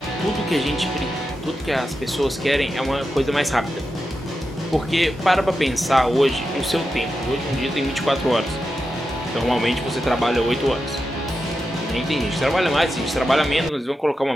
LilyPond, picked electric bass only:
\new Staff \with { instrumentName = "Picked electric bass" } { \clef bass \time 4/4 \key fis \minor \tempo 4 = 192 b,,8 a,,8 a,,8 fis,,8 b,,8 b,,8 a,,8 eis,,8 | fis,,8 fis,,8 fis,,4 fis,,8 b,,8 e,,8 e,,8 | eis,,4 eis,,8 eis,,8 eis,,8 eis,,8 eis,,8 e,,8 | e,,8 e,,8 e,,4 e,,8 a,,8 d,8 b,,8 |
e,,4 e,,8 e,,8 e,,8 e,,8 e,,8 gis,,8 | fis,,8 fis,,8 fis,,4 fis,,8 b,,8 e,,8 cis,8 | eis,,4 eis,,8 eis,,8 eis,,8 eis,,8 dis,8 e,,8 | e,,8 e,,8 e,,4 e,,8 a,,8 d,8 d,8 |
cis,4 cis,8 cis,8 cis,8 cis,8 cis,8 gis,,8 | a,,8 a,,8 a,,4 a,,8 a,,8 a,,4 | fis,,8 e,,8 e,,8 cis,8 fis,,8 fis,,8 e,,8 d,8 | }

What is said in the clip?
tudo que a gente tudo que as pessoas querem é uma coisa mais rápida. Porque para para pensar hoje, no seu tempo. Hoje um dia tem 24 horas. Normalmente você trabalha 8 horas. Nem tem gente que trabalha mais, tem gente que trabalha menos, mas vão colocar uma